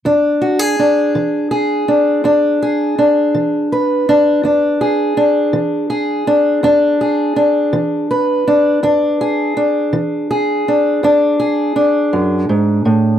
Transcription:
\new Staff \with { instrumentName = "Steel-string acoustic guitar" } { \time 12/8 \key e \mixolydian \tempo 4. = 55 << { d'8 fis'16 gis'16 d'4 gis'8 d'8 d'8 gis'8 d'4 b'8 d'8 | d'8 gis'8 d'4 gis'8 d'8 d'8 gis'8 d'4 b'8 d'8 | d'8 gis'8 d'4 gis'8 d'8 d'8 gis'8 d'2 | } \\ { e,4 r8 e4 r8 e,4 r8 e4 r8 | e,4 r8 e4 r8 e,4 r8 e4 r8 | e,4 r8 e4 r8 e,4 r8 fis,8 gis,8 a,8 | } >> }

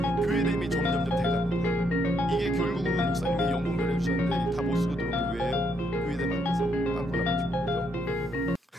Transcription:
<<
  \new Staff \with { instrumentName = "Clean electric guitar" } { \time 4/4 \key bes \minor \tempo 4 = 112 aes''16 r16 aes'16 c''16 r16 bes'16 f''16 r16 aes''16 f''16 r16 c''16 aes'16 r16 bes'16 des''16 | aes''16 r16 aes'16 c''16 r16 bes'16 f''16 r16 aes''16 f''16 r16 c''16 aes'16 r16 bes'16 des''16 | aes''16 r16 aes'16 c''16 r16 bes'16 f''16 r16 aes''16 f''16 r16 c''16 aes'16 r16 bes'16 des''16 | aes''16 r16 aes'16 c''16 r16 bes'16 f''16 r16 aes''16 f''16 r16 c''16 aes'16 r16 bes'16 des''16 | }
  \new Staff \with { instrumentName = "Marimba" } { \time 4/4 \key bes \minor r16 aes'16 des'16 aes'16 r16 f'16 c'16 r16 c''16 aes'16 r16 f'16 bes'16 r16 des'16 f'16 | r16 aes'16 des'16 aes'16 r16 f'16 c'16 r16 c''16 aes'16 r16 f'16 bes'16 r16 des'16 f'16 | r16 aes'16 des'16 aes'16 r16 f'16 c'16 r16 c''16 aes'16 r16 f'16 bes'16 r16 des'16 f'16 | r16 aes'16 des'16 aes'16 r16 f'16 c'16 r16 c''16 aes'16 r16 f'16 bes'16 r16 des'16 f'16 | }
  \new Staff \with { instrumentName = "Harp" } { \clef bass \time 4/4 \key bes \minor <c des f aes bes c'>16 c'16 aes16 f8 bes16 c16 bes16 des16 c'16 bes8 bes16 f16 bes16 f16 | f16 c'16 aes16 f16 des16 bes16 c16 bes16 des16 c'16 bes8 bes16 f16 bes16 f16 | f16 c'16 aes16 f16 des16 bes16 c16 bes16 des16 c'16 bes8 bes16 f16 bes16 f16 | f16 c'16 aes16 f16 des16 bes16 c16 bes16 des16 c'16 bes8 bes16 f16 bes16 f16 | }
  \new Staff \with { instrumentName = "Double bass" } { \clef bass \time 4/4 \key bes \minor bes,,1~ | bes,,1~ | bes,,1~ | bes,,1 | }
>>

